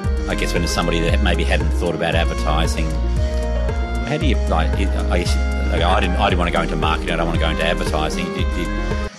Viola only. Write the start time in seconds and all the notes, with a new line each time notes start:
0.05 A#4
0.31 C5
2.13 C#5
3.17 D#5
3.69 F5
4.21 D#5
5.26 F5
5.78 G5
6.31 A#4
7.35 C5
7.87 A#4
8.13 C#5
8.39 C5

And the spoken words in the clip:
I guess, when there's somebody that maybe hadn't thought about advertising, how do you like? I guess like, I didn't. I didn't want to go into marketing. I don't want to go into advertising. Do, do,